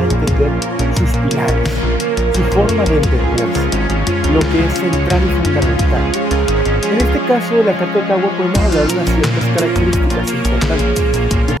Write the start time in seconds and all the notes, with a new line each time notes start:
Already playing: A#2 F3 A#3 C#4 F4 G#4
0.10 A#1 A#3, closed hi-hat
0.27 A#1 A#2 F3 A#3 C#4 F4, kick, closed hi-hat
0.45 A#1 F4
0.62 A#4, closed hi-hat
0.79 A#1 A#2 F3 A#3 C#4 A#4, closed hi-hat
0.96 A#2 A#3, kick, closed hi-hat
1.14 A#2 A#3, closed hi-hat
1.31 A#2 F3 A#3 C#4 F4, closed hi-hat
1.48 A#1 C#4, closed hi-hat
1.65 A#1 C#4, snare, closed hi-hat
1.83 A#1 A#2 F3 A#3 C#4 F4
2.00 A#3, closed hi-hat
2.17 A#1 A#4, closed hi-hat
2.34 A#1 A#2 F3 A#3 C#4 F4, closed hi-hat
2.52 A#1 A#3, closed hi-hat
2.69 F3 A#3 C#4 F4, closed hi-hat, mid tom
2.86 A#1 A#3, closed hi-hat
3.03 C#2 F3 G#3 C#4 F4, kick, closed hi-hat
3.21 C#2 G#4
3.38 C#5, closed hi-hat
3.55 C#2 F3 G#3 C#4 F4 A#4, closed hi-hat
3.72 G#1 C#4, closed hi-hat
3.89 G#1 C#4, closed hi-hat
4.07 F3 G#3 C#4 F4, closed hi-hat, mid tom
4.24 C#2 F4, closed hi-hat
4.41 C#2 F4, snare, closed hi-hat
4.58 C#2 F3 G#3 C#4 F4 G#4
4.76 C#4, closed hi-hat
4.93 C#2 C#5, closed hi-hat
5.10 C#2 F3 G#3 C#4 F4, kick, snare, closed hi-hat
5.27 C#2 C#4
5.45 F3 G#3 C#4 F4, closed hi-hat, mid tom
5.62 C#2 C#4, closed hi-hat
5.79 C#2 F3 G#3 C#4 F4, kick, closed hi-hat
5.96 C#2 G#4
6.14 G#4 C#5, closed hi-hat
6.31 C#2 F3 G#3 C#4 F4 A#4, closed hi-hat
6.48 G#1 C#4, closed hi-hat
6.65 G#1 C#4, closed hi-hat
6.83 F3 G#3 C#4 F4, closed hi-hat
7.00 C#2 F4, closed hi-hat
8.55 A#1 A#2 F3 A#3 C#4 F4, kick, closed hi-hat, crash, shaker
8.72 A#1 F4, closed hi-hat, shaker
8.89 A#4, closed hi-hat, shaker
9.07 A#1 A#2 F3 A#3 C#4 A#4, closed hi-hat, shaker
9.24 A#2 A#3, snare, clap, closed hi-hat, shaker
9.41 A#2 A#3, closed hi-hat, shaker
9.58 A#2 F3 A#3 C#4 F4, closed hi-hat, shaker
9.76 A#1 C#4, closed hi-hat, mid tom, shaker
9.93 A#1 C#4, kick, closed hi-hat, shaker
10.10 A#1 A#2 F3 A#3 C#4 F4, closed hi-hat, shaker
10.27 A#3, closed hi-hat, shaker
10.45 A#1 A#4, closed hi-hat, shaker
10.62 A#1 A#2 F3 A#3 C#4 F4 G#4, snare, clap, closed hi-hat, shaker
10.79 A#1 A#3, closed hi-hat, shaker
10.96 A#2 F3 A#3 C#4 F4, kick, closed hi-hat, shaker
11.14 A#1 A#3, closed hi-hat, shaker
11.31 A#1 A#2 F3 A#3 C#4 F4, kick, closed hi-hat, shaker
11.48 A#1 F4, closed hi-hat, shaker